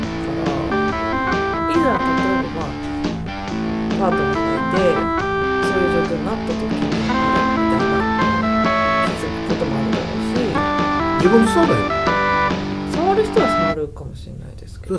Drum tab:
CC |----------------|----------------|----------------|----------------|
HH |o---o---o---o---|o---o---o---o---|o---o---o---o---|o---o---o---o---|
SD |----o-------o---|----o-------o---|----o-------o---|----o-------o-oo|
BD |o-o-----o-----o-|o-o-----o-----o-|o-o-----o-----o-|o-o-----o-------|

CC |x---x---x---x---|x---x---x---x---|x---x---x---x---|x---x---x---x---|
HH |----------------|----------------|----------------|----------------|
SD |o---o---o---o---|o---o---o---o---|o---o---o---o---|o---o---o---o---|
BD |o-----o-o-o-----|o-----o-o-o-----|o-----o-o-o-----|o-----o-o-------|